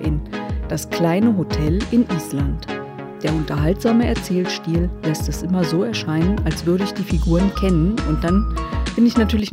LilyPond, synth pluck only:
\new Staff \with { instrumentName = "Synth pluck" } { \time 4/4 \key gis \minor \tempo 4 = 102 << { r8 <gis b dis' gis'>16 r8. <gis b dis' gis'>16 r8. <gis b dis' gis'>16 r8. <gis b dis' gis'>16 r16 | r8 <gis cis' fis' gis'>16 r8. <gis cis' fis' gis'>16 r8. <gis cis' fis' gis'>16 r8. <gis cis' fis' gis'>16 r16 | r8 <gis b dis' gis'>16 r8. <gis b dis' gis'>16 r8. <gis b dis' gis'>16 r8. <gis b dis' gis'>16 r16 | r8 <ais cis' e' ais'>16 r8. <ais cis' e' ais'>16 r8. <e' ais'>16 <ais cis' e' ais'>16 r8 <ais cis' e' gis'>16 r16 | } \\ { gis,4 dis,4 gis,4 dis,4 | fis,4 cis4 fis,4 cis4 | gis,4 dis,4 gis,4 dis,4 | r1 | } >> }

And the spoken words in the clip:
in Das kleine Hotel in Island. Der unterhaltsame Erzählstil lässt es immer so erscheinen, als würde ich die Figuren kennen, und dann bin ich natürlich